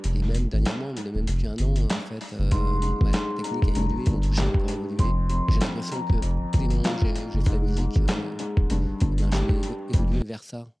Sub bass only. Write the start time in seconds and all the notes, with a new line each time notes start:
0.04 F1
0.53 G#1
1.15 D#1
1.28 F1
1.46 G1
1.59 G1
2.39 F#1
2.52 F1
3.01 G#1
3.62 D#1
3.76 F1
3.93 G1
4.07 G1
4.99 F1
5.49 G#1
6.10 D#1
6.23 F1
6.41 G1
6.54 G1
7.34 F#1
7.47 F1
7.96 G#1
8.57 D#1
8.71 F1
8.88 G1
9.02 G1
9.94 F1